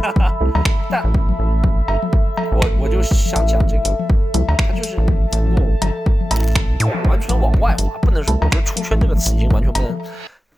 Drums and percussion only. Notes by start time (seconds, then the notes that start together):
0.16 kick, high tom
0.55 high tom, cowbell
0.65 finger snap, kick
0.90 high tom
1.14 kick
1.29 high tom
1.64 kick, high tom
1.88 cowbell
2.03 high tom
2.13 kick
2.37 high tom, cowbell
2.62 finger snap, kick
2.76 high tom
3.11 kick
3.26 high tom
3.36 closed hi-hat
3.60 kick, high tom
3.85 closed hi-hat
3.99 high tom
4.10 kick
4.34 closed hi-hat, high tom
4.49 cowbell
4.59 finger snap, kick
4.73 high tom
4.83 closed hi-hat
5.08 kick, high tom
5.33 closed hi-hat
5.47 high tom
5.57 kick
5.82 closed hi-hat, high tom, cowbell
6.06 kick
6.21 high tom
6.31 closed hi-hat, cowbell
6.55 finger snap, kick, high tom
6.80 closed hi-hat
6.94 high tom
7.05 kick
7.29 closed hi-hat, high tom
7.54 kick
7.68 high tom
7.78 closed hi-hat
8.03 kick, high tom
8.28 closed hi-hat
8.42 high tom, cowbell
8.52 finger snap, kick
8.77 closed hi-hat, high tom
9.01 kick
9.16 high tom
9.26 closed hi-hat
9.51 kick, high tom
9.75 closed hi-hat, cowbell
9.89 high tom